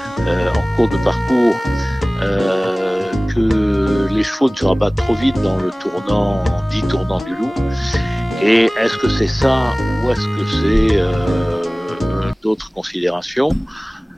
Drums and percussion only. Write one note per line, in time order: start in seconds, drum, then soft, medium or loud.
0.05 closed hi-hat soft
0.17 closed hi-hat medium
0.54 kick loud
0.54 cross-stick loud
0.54 closed hi-hat loud
0.78 closed hi-hat medium
0.91 open hi-hat medium
1.28 closed hi-hat medium
1.52 closed hi-hat medium
1.65 closed hi-hat medium
2.01 kick loud
2.01 cross-stick loud
2.01 closed hi-hat medium
2.26 closed hi-hat medium
2.40 open hi-hat medium
2.63 cross-stick medium
2.63 closed hi-hat soft
2.76 closed hi-hat medium
3.01 closed hi-hat medium
3.13 closed hi-hat medium
3.50 kick loud
3.50 cross-stick loud
3.50 closed hi-hat loud
3.74 closed hi-hat soft
3.87 open hi-hat medium
4.24 closed hi-hat loud
4.47 closed hi-hat medium
4.61 closed hi-hat medium
4.97 kick loud
4.97 cross-stick loud
4.97 closed hi-hat medium
5.22 closed hi-hat medium
5.35 open hi-hat medium
5.59 cross-stick medium
5.59 closed hi-hat soft
5.72 closed hi-hat medium
5.97 closed hi-hat medium
6.09 closed hi-hat medium
6.45 kick loud
6.45 cross-stick loud
6.45 closed hi-hat loud
6.69 closed hi-hat medium
6.83 open hi-hat medium
7.20 closed hi-hat loud
7.43 closed hi-hat medium
7.56 closed hi-hat medium
7.93 kick loud
7.93 cross-stick loud
7.93 closed hi-hat medium
8.18 closed hi-hat soft
8.31 open hi-hat medium
8.54 cross-stick medium
8.54 closed hi-hat soft
8.68 closed hi-hat loud
8.92 closed hi-hat medium
9.04 closed hi-hat medium
9.28 closed hi-hat soft
9.41 kick loud
9.41 cross-stick loud
9.41 closed hi-hat loud
9.65 closed hi-hat medium
9.78 closed hi-hat loud
10.02 closed hi-hat soft
10.15 closed hi-hat loud
10.39 closed hi-hat medium
10.52 closed hi-hat medium
10.77 closed hi-hat soft
10.89 kick loud
10.89 cross-stick loud
10.89 closed hi-hat medium
11.13 closed hi-hat medium
11.27 open hi-hat medium
11.50 closed hi-hat soft
11.63 closed hi-hat medium
11.88 closed hi-hat medium
12.00 closed hi-hat medium